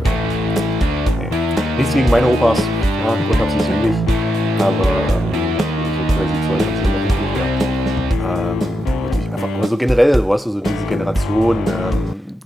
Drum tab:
HH |x-x-x-x-x-x-x-x-|x-x-x-x-x-x-x-x-|x-x-x-x-x-x-x-x-|x-x-x-x-x-x-x---|
TB |----x-------x---|----x-------x---|----x-------x---|----x-------x---|
SD |----oo------o---|----oo------o---|----oo------o---|----oo------o-o-|
FT |----------------|----------------|----------------|---------------o|
BD |o-----o-o-------|o-----o---o-----|o-----o-o-------|o-----o-o-------|

HH |x-x-x-x-x-x-x-x-|x-x-x-x-x-x-x-x-|
TB |----x-------x---|----x-------x---|
SD |----o-------o---|----o-------o--o|
FT |----------------|----------------|
BD |o-----o-o-----o-|o-------o-----o-|